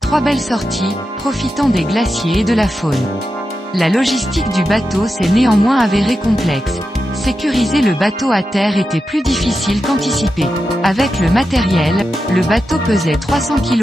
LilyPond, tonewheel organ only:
\new Staff \with { instrumentName = "Tonewheel organ" } { \time 4/4 \key f \dorian \tempo 4 = 104 << { r1 | r2 r8 g''8 f''8 c''8 | r1 | r4. aes''8 f''4 ees''4 |
r1 | r1 | } \\ { <aes c' d' f'>1~ | <aes c' d' f'>2.~ <aes c' d' f'>8 <aes c' ees' g'>8~ | <aes c' ees' g'>1~ | <aes c' ees' g'>2.~ <aes c' ees' g'>8 r8 |
<bes d' ees' g'>4 <bes d' ees' g'>4 <bes d' ees' f'>4 <bes d' ees' g'>4 | <bes d' ees' bes'>4 <bes d' ees' g'>4 <bes d' ees' bes'>4 <bes d' ees' f'>4 | } >> }